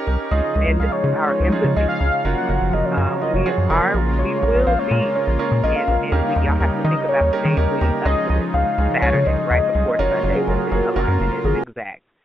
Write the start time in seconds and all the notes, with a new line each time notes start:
0.07 C2 C#4 D#4 G4 A#4
0.31 C#2 C#3 F3 G#3 C#4 D#4 F4 G#4 D#5
0.55 C#2 C#4 D#4 F4 A#4
0.67 C#2
0.80 C#2 C#4 D#4 F4 G#4 F5
0.92 C#5
1.04 C#3 C#4 D#4 F4 G#4
1.28 C#4 D#4 F4 G#4 C#5
1.40 C#2
1.52 C#4 D#4 F4 G#4
1.64 C#3
1.76 C#2 C#4 D#4 F4 G#4 D#5
1.89 F5
2.01 C#2 C#4 D#4 F4 G#4
2.25 F#1 F3 F#3 A#3 C#4 F4 F#4 A#4 F#5
2.37 F#5
2.49 F#1 C#4 F4 F#4 A#4
2.61 F#1
2.73 F#1 C#4 F4 F#4 A#4 D#5
2.85 C#5
2.97 F#2 C#4 F4 F#4 A#4
3.22 C#4 F4 F#4 A#4 D#5
3.34 F#1 C#5
3.46 C#4 F4 F#4 G#4
3.58 F#2
3.70 F#1 C#4 F4 F#4 A#4
3.94 A#1 G#3 C#4 F4 G#4 A#4
4.18 C#5
4.43 A#1 C#4 F4 G#4 A#4
4.55 A#1
4.67 A#1 C#4 F4 G#4 C5 F5
4.79 C#5
4.91 A#2 C#4 F4 G#4 A#4
5.15 C#4 F4 G#4 A#4 C#5
5.27 A#1
5.39 C#4 F4 G#4 A#4
5.51 A#2
5.63 A#1 C#4 F4 G#4 A#4 D#5
5.76 F5
5.88 A#1 C#4 F4 G#4 A#4
6.12 D#2 C#3 G3 C#4 D#4 G4 A#4 F5
6.36 D#2 C#4 D#4 G4 A#4
6.48 D#2
6.60 D#2 C#4 D#4 G4 A#4
6.84 D#3 C#4 D#4 G4 A#4 D#5
7.09 C#4 D#4 G4 A#4 C#5
7.21 D#2
7.33 C#4 D#4 G4 A#4
7.45 D#3
7.57 D#2 C#4 D#4 G4 A#4
7.81 D#2 C#4 D#4 G4 A#4
8.05 C#2 C#3 F3 G#3 C#4 D#4 F4 G#4 D#5
8.30 C#2 C#4 D#4 F4 G#4 D#5
8.54 C#2 C#4 D#4 F4 G#4 F5
8.78 C#2 C#4 D#4 F4 G#4
9.02 C#2 C#4 D#4 F4 G#4 C#5
9.14 C#3
9.26 C#2 C#4 D#4 F4 G#4 D#5
9.51 D#2 C#4 D#4 F4 G#4 D#5
9.75 C2 C#4 D#4 F4 G#4
9.99 F#1 F#3 A#3 C#4 F4 F#4 A#4 C#5
10.23 F#1 C#4 F4 F#4 A#4
10.35 G#4
10.47 F#1 C#4 F4 F#4 A#4
10.72 F#1 C#4 F4 F#4 G#4 A#4
10.96 F#1 C#4 F4 F#4 A#4
11.08 F#2
11.20 F#1 C#4 F4 F#4 A#4
11.44 G#1 C#4 F4 F#4 G#4 A#4